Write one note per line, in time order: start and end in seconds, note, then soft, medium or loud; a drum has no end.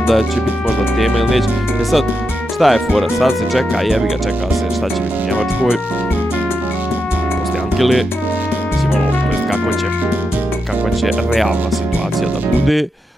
0.00 0.61 D#2 medium
0.00 0.25 F#4 medium
0.07 high bongo medium
0.07 high conga soft
0.07 long guiro medium
0.07 maracas medium
0.18 0.53 G3 medium
0.18 0.53 B3 medium
0.18 0.53 C#4 medium
0.18 0.53 F#4 medium
0.27 1.49 G4 loud
0.27 high conga soft
0.27 claves medium
0.27 maracas soft
0.47 high bongo medium
0.47 high conga medium
0.47 short guiro medium
0.47 maracas soft
0.67 1.24 B1 medium
0.67 0.75 G3 medium
0.67 0.75 B3 medium
0.67 0.75 C#4 medium
0.67 0.75 F#4 medium
0.67 high bongo soft
0.67 high conga soft
0.67 short guiro medium
0.67 maracas medium
0.77 0.91 G3 medium
0.77 0.92 B3 medium
0.77 0.92 C#4 medium
0.77 0.92 F#4 medium
0.87 high bongo medium
0.87 high conga soft
0.87 long guiro medium
0.87 claves medium
0.87 maracas medium
0.98 1.19 G3 medium
0.98 1.19 B3 medium
0.98 1.19 C#4 medium
0.98 1.19 F#4 medium
1.07 high bongo soft
1.07 high conga soft
1.07 maracas soft
1.27 2.22 G#1 medium
1.27 1.56 G3 loud
1.27 1.56 B3 medium
1.27 1.56 C#4 medium
1.27 1.56 F#4 loud
1.27 high bongo soft
1.27 low bongo medium
1.27 high conga medium
1.27 short guiro medium
1.27 maracas soft
1.48 1.90 F4 medium
1.48 high bongo soft
1.48 high conga medium
1.48 short guiro medium
1.48 maracas medium
1.68 1.82 A#3 medium
1.68 1.82 B3 medium
1.68 1.82 D#4 medium
1.68 1.82 F#4 medium
1.68 high bongo medium
1.68 high conga soft
1.68 long guiro medium
1.68 claves medium
1.68 maracas medium
1.88 2.44 A#3 medium
1.88 2.45 B3 medium
1.88 2.44 D#4 medium
1.88 2.45 F#4 medium
1.88 2.31 F#4 medium
1.88 high conga soft
1.88 maracas soft
2.08 high bongo medium
2.08 high conga loud
2.08 short guiro medium
2.08 maracas soft
2.28 2.85 D#2 medium
2.28 2.48 A#4 medium
2.28 high bongo soft
2.28 high conga soft
2.28 short guiro medium
2.28 claves medium
2.28 maracas medium
2.48 2.68 G#4 medium
2.48 high bongo medium
2.48 high conga soft
2.48 long guiro medium
2.48 maracas medium
2.69 2.97 A#3 medium
2.69 2.97 B3 medium
2.69 2.97 D#4 medium
2.69 2.97 F#4 medium
2.69 2.90 A#4 medium
2.69 high bongo soft
2.69 high conga soft
2.69 maracas soft
2.89 3.83 F2 medium
2.89 3.11 G#4 medium
2.89 high bongo soft
2.89 low bongo medium
2.89 high conga medium
2.89 short guiro medium
2.89 claves medium
2.89 maracas soft
3.09 3.30 A#3 medium
3.09 3.30 B3 medium
3.09 3.29 D#4 medium
3.09 3.30 F#4 medium
3.09 3.49 B4 loud
3.09 high bongo soft
3.09 high conga medium
3.09 short guiro medium
3.09 maracas medium
3.29 high bongo medium
3.29 high conga soft
3.29 long guiro medium
3.29 maracas medium
3.40 3.75 G#3 medium
3.40 3.75 B3 medium
3.40 3.75 D#4 medium
3.40 3.75 F4 medium
3.49 3.87 A#4 medium
3.49 high conga soft
3.49 claves medium
3.49 maracas soft
3.70 high bongo medium
3.70 high conga medium
3.70 short guiro medium
3.70 maracas soft
3.89 4.46 A#1 medium
3.89 3.97 G#3 medium
3.89 3.97 B3 medium
3.89 3.97 D#4 medium
3.89 3.97 F4 medium
3.89 high bongo soft
3.89 high conga soft
3.89 short guiro medium
3.89 maracas medium
3.99 4.10 G#3 medium
3.99 4.10 B3 medium
3.99 4.09 D#4 medium
3.99 4.09 G#4 medium
4.10 high bongo medium
4.10 high conga soft
4.10 long guiro medium
4.10 claves medium
4.10 maracas medium
4.19 4.40 G#3 medium
4.19 4.40 B3 medium
4.19 4.41 D4 medium
4.19 4.41 F4 loud
4.30 high bongo soft
4.30 high conga soft
4.30 maracas soft
4.49 5.44 D#2 medium
4.49 4.78 G#3 medium
4.49 4.78 B3 medium
4.49 4.78 D4 medium
4.49 4.78 F4 loud
4.49 high bongo soft
4.49 low bongo medium
4.49 high conga medium
4.49 short guiro medium
4.49 maracas soft
4.70 high bongo soft
4.70 high conga medium
4.70 short guiro medium
4.70 maracas medium
4.90 5.04 F#3 medium
4.90 5.04 G#3 medium
4.90 5.04 C#4 medium
4.90 5.04 F4 medium
4.90 high bongo medium
4.90 high conga soft
4.90 long guiro medium
4.90 claves medium
4.90 maracas medium
5.10 5.66 F#3 medium
5.10 5.66 G#3 medium
5.10 5.67 C#4 medium
5.10 5.67 F5 loud
5.10 high conga soft
5.10 maracas soft
5.30 5.73 F#4 medium
5.30 high bongo medium
5.30 high conga medium
5.30 short guiro medium
5.30 maracas soft
5.50 6.06 A#1 medium
5.50 short guiro medium
5.50 claves medium
5.50 maracas medium
5.70 6.14 A#4 loud
5.70 high bongo medium
5.70 high conga soft
5.70 long guiro medium
5.70 maracas medium
5.90 6.18 F#3 medium
5.90 6.18 G#3 medium
5.90 6.18 C#4 medium
5.90 6.18 F4 medium
5.90 high bongo soft
5.90 high conga soft
5.90 maracas soft
6.10 7.05 D#2 medium
6.10 6.32 G#4 loud
6.10 high bongo soft
6.10 low bongo medium
6.10 high conga medium
6.10 short guiro medium
6.10 claves medium
6.10 maracas soft
6.30 6.52 F#3 medium
6.30 6.52 G#3 medium
6.30 6.52 C#4 medium
6.30 6.52 F4 medium
6.30 6.69 F4 medium
6.30 high bongo soft
6.30 high conga medium
6.30 short guiro medium
6.30 maracas medium
6.51 high bongo medium
6.51 high conga soft
6.51 long guiro medium
6.51 maracas medium
6.61 6.96 F#3 medium
6.61 6.96 G#3 medium
6.61 6.96 C#4 medium
6.61 6.96 G#4 medium
6.71 7.88 F#4 medium
6.71 claves medium
6.71 maracas soft
6.91 high bongo medium
6.91 high conga medium
6.91 short guiro medium
6.91 maracas soft
7.11 7.67 D#2 medium
7.11 7.18 F#3 medium
7.11 7.18 G#3 medium
7.11 7.18 C#4 medium
7.11 7.18 F4 medium
7.11 high bongo soft
7.11 high conga soft
7.11 short guiro medium
7.11 maracas medium
7.21 7.35 F#3 medium
7.21 7.35 G#3 medium
7.21 7.35 C#4 medium
7.21 7.35 F4 loud
7.31 high bongo medium
7.31 high conga soft
7.31 long guiro medium
7.31 claves medium
7.31 maracas medium
7.42 7.63 F#3 medium
7.42 7.63 G#3 medium
7.42 7.63 C#4 medium
7.42 7.63 F4 medium
7.51 high bongo soft
7.51 high conga soft
7.51 maracas soft
7.71 8.66 F#2 medium
7.71 7.99 F#3 medium
7.71 7.99 G#3 medium
7.71 7.99 C#4 medium
7.71 8.00 F4 loud
7.71 high bongo medium
7.71 high conga medium
7.71 short guiro medium
7.71 maracas soft
7.91 low bongo medium
7.91 high conga medium
7.91 short guiro medium
7.91 maracas medium
8.11 8.88 D#4 medium
8.11 high bongo medium
8.11 high conga soft
8.11 long guiro medium
8.11 claves medium
8.11 maracas medium
8.22 8.43 G#3 medium
8.22 8.43 A#3 medium
8.22 8.43 C#4 medium
8.22 8.43 D#4 medium
8.32 high conga soft
8.32 maracas soft
8.52 8.80 G#3 medium
8.52 8.80 A#3 medium
8.52 8.80 C#4 medium
8.52 8.80 D#4 medium
8.52 high bongo medium
8.52 high conga loud
8.52 short guiro medium
8.52 maracas soft
8.71 9.28 C#2 medium
8.71 high bongo soft
8.71 high conga soft
8.71 low conga medium
8.71 short guiro medium
8.71 claves medium
8.71 maracas medium
8.92 9.13 G#3 medium
8.92 9.13 A#3 medium
8.92 9.13 C#4 medium
8.92 9.13 D#4 medium
8.92 9.11 G#4 medium
8.92 high bongo medium
8.92 high conga soft
8.92 long guiro medium
8.92 maracas medium
9.12 9.54 F#4 loud
9.12 high bongo soft
9.12 high conga soft
9.12 maracas soft
9.22 9.50 G#3 medium
9.22 9.50 A#3 medium
9.22 9.50 C#4 medium
9.22 9.50 D#4 medium
9.31 10.26 F2 medium
9.31 high bongo soft
9.31 low bongo medium
9.31 high conga medium
9.31 short guiro medium
9.31 claves medium
9.31 maracas soft
9.52 10.32 F4 medium
9.52 high bongo soft
9.52 high conga medium
9.52 short guiro medium
9.52 maracas medium
9.62 9.72 G#3 medium
9.62 9.72 A#3 medium
9.62 9.72 C#4 medium
9.62 9.72 D#4 medium
9.72 high bongo medium
9.72 high conga soft
9.72 long guiro medium
9.72 maracas medium
9.92 high conga soft
9.92 claves medium
9.92 maracas soft
10.01 10.23 G#3 medium
10.01 10.23 A#3 medium
10.01 10.23 D#4 medium
10.01 10.23 G4 medium
10.12 high bongo medium
10.12 high conga loud
10.12 short guiro medium
10.12 maracas soft
10.32 10.88 A#1 medium
10.32 10.53 G#3 medium
10.32 10.53 A#3 medium
10.32 10.53 D#4 medium
10.32 10.53 G4 medium
10.32 high bongo soft
10.32 high conga soft
10.32 short guiro medium
10.32 maracas medium
10.52 high bongo medium
10.52 high conga soft
10.52 long guiro medium
10.52 claves medium
10.52 maracas medium
10.72 10.93 G#3 medium
10.72 10.94 A#3 medium
10.72 10.93 D4 medium
10.72 10.94 F4 loud
10.72 high bongo soft
10.72 high conga soft
10.72 maracas soft
10.92 11.87 D#2 medium
10.92 high bongo soft
10.92 low bongo medium
10.92 high conga medium
10.92 short guiro medium
10.92 maracas soft
11.02 11.30 G#3 loud
11.02 11.30 A#3 medium
11.02 11.31 D4 medium
11.02 11.31 F4 loud
11.12 high bongo soft
11.12 high conga medium
11.12 short guiro medium
11.12 maracas medium
11.32 high bongo medium
11.32 high conga soft
11.32 long guiro medium
11.32 claves medium
11.32 maracas medium
11.43 11.64 F#3 medium
11.43 11.64 G#3 medium
11.43 11.64 C#4 medium
11.43 11.64 F4 loud
11.52 high conga soft
11.52 maracas soft
11.72 12.01 F#3 medium
11.72 12.01 G#3 medium
11.72 12.01 C#4 medium
11.72 12.01 F4 medium
11.72 high bongo medium
11.72 high conga loud
11.72 short guiro medium
11.72 maracas soft
11.92 12.49 A#1 medium
11.92 high bongo soft
11.92 high conga soft
11.92 low conga medium
11.92 short guiro medium
11.92 claves medium
11.92 maracas medium
12.12 12.34 F#3 medium
12.12 12.34 G#3 medium
12.12 12.34 C#4 medium
12.12 12.34 F4 loud
12.12 high bongo medium
12.12 high conga soft
12.12 low conga medium
12.12 long guiro medium
12.12 maracas medium
12.32 high bongo soft
12.32 maracas soft
12.43 12.70 F#3 medium
12.43 12.70 G#3 medium
12.43 12.70 C#4 medium
12.43 12.70 D#4 loud
12.52 12.70 C#2 loud
12.52 high bongo soft
12.52 low bongo medium
12.52 high conga medium
12.52 short guiro medium
12.52 claves medium
12.52 maracas soft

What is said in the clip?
da će biti možda tema ili neće. E sad, šta je fora? Sad se čeka, jebi ga, čeka se šta će biti u Njemačkoj, posle Ankele, mislim, ono, to jest kako će, kakva će realna situacija da bude,